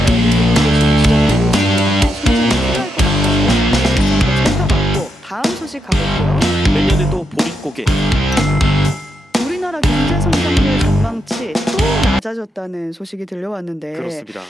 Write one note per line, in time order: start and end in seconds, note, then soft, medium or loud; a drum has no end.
0.07 0.53 A#1 medium
0.07 0.55 A#2 medium
0.07 0.55 F3 loud
0.07 0.55 A#3 loud
0.07 kick loud
0.07 ride loud
0.31 ride medium
0.56 1.25 D2 medium
0.56 1.28 D3 medium
0.56 1.29 A3 medium
0.56 1.29 D4 medium
0.56 snare loud
0.56 ride medium
0.81 ride medium
1.04 kick loud
1.04 ride medium
1.28 1.51 A#1 medium
1.28 1.49 A#2 medium
1.28 1.49 F3 medium
1.28 ride medium
1.53 1.98 G2 medium
1.53 2.01 G3 loud
1.53 2.01 D4 medium
1.53 2.02 G4 loud
1.53 snare loud
1.53 ride loud
1.78 ride medium
2.02 muted distorted electric guitar stroke medium
2.02 muted fingered electric bass stroke soft
2.02 kick loud
2.02 ride loud
2.25 2.49 A#2 medium
2.25 2.49 A#3 medium
2.25 2.50 F4 medium
2.25 2.50 A#4 loud
2.25 kick loud
2.25 ride medium
2.50 2.74 C2 medium
2.50 2.74 C3 medium
2.50 2.74 G3 medium
2.50 2.75 C4 loud
2.50 snare loud
2.50 ride medium
2.74 muted distorted electric guitar stroke medium
2.74 muted fingered electric bass stroke soft
2.74 ride medium
2.98 3.45 G1 medium
2.98 3.47 G2 medium
2.98 3.46 D3 medium
2.98 3.47 G3 loud
2.98 kick loud
2.98 ride loud
3.24 ride medium
3.47 3.71 A#1 medium
3.47 3.71 A#2 medium
3.47 3.71 F3 medium
3.47 3.72 A#3 loud
3.47 snare medium
3.71 3.95 C2 medium
3.71 3.95 C3 medium
3.71 3.95 G3 medium
3.71 3.96 C4 medium
3.71 snare medium
3.85 snare medium
3.95 4.20 G1 medium
3.95 4.19 G2 medium
3.95 4.20 D3 medium
3.95 4.19 G3 loud
3.95 kick loud
3.95 crash loud
4.20 4.44 C2 medium
4.20 4.44 C3 medium
4.20 4.44 G3 medium
4.20 4.45 C4 medium
4.20 kick loud
4.44 4.68 G1 medium
4.44 4.64 G2 medium
4.44 4.65 D3 medium
4.44 snare loud
4.44 open hi-hat soft
4.69 4.92 G1 medium
4.69 4.93 G2 medium
4.69 4.94 D3 medium
4.69 4.94 G3 medium
4.69 kick medium
4.94 open hi-hat soft
5.44 snare loud
5.44 open hi-hat soft
5.92 6.15 G1 medium
5.92 6.16 G2 medium
5.92 6.16 D3 medium
5.92 6.16 G3 loud
5.92 kick loud
5.92 open hi-hat medium
6.17 6.40 G1 medium
6.17 6.36 G2 medium
6.17 6.37 D3 medium
6.41 6.64 F2 medium
6.41 6.64 F3 medium
6.41 6.65 C4 medium
6.41 6.65 F4 medium
6.41 snare loud
6.41 open hi-hat medium
6.65 6.88 G1 medium
6.65 6.88 G2 medium
6.65 6.88 D3 medium
6.65 6.89 G3 medium
6.65 kick medium
6.89 7.13 G1 medium
6.89 7.09 G2 medium
6.89 7.09 D3 medium
6.89 kick medium
6.89 open hi-hat medium
7.39 snare loud
7.39 open hi-hat soft
7.86 8.10 G1 medium
7.86 8.11 G2 medium
7.86 8.11 D3 loud
7.86 8.11 G3 medium
7.86 kick loud
7.86 open hi-hat medium
8.12 8.35 C2 medium
8.12 8.36 C3 medium
8.12 8.36 G3 medium
8.12 8.36 C4 loud
8.12 kick loud
8.37 8.59 G1 medium
8.37 8.56 G2 medium
8.37 8.56 D3 medium
8.37 snare loud
8.37 open hi-hat soft
8.61 8.83 G1 medium
8.61 8.85 G2 medium
8.61 8.85 D3 medium
8.61 8.85 G3 medium
8.61 kick medium
8.85 open hi-hat medium
9.34 snare loud
9.34 open hi-hat soft
9.83 10.06 G1 medium
9.83 10.06 G2 medium
9.83 10.07 D3 medium
9.83 10.07 G3 loud
9.83 kick loud
9.83 open hi-hat medium
10.07 10.31 G1 medium
10.07 10.27 G2 medium
10.07 10.27 D3 medium
10.33 10.55 F2 medium
10.33 10.56 F3 medium
10.33 10.56 C4 medium
10.33 10.57 F4 medium
10.33 snare loud
10.33 open hi-hat medium
10.57 10.79 G1 medium
10.57 10.79 G2 medium
10.57 10.80 D3 medium
10.57 10.81 G3 medium
10.57 kick medium
10.81 11.04 G1 medium
10.81 11.00 G2 medium
10.81 11.00 D3 medium
10.81 kick medium
10.81 open hi-hat medium
11.31 snare medium
11.55 snare medium
11.67 snare medium
11.78 12.01 G1 medium
11.78 12.02 G2 medium
11.78 12.02 D3 medium
11.78 12.02 G3 medium
11.78 kick loud
11.78 open hi-hat medium
11.78 crash medium
12.02 12.19 C2 medium
12.02 12.19 C3 medium
12.02 12.19 G3 medium
12.02 12.19 C4 medium
12.02 kick medium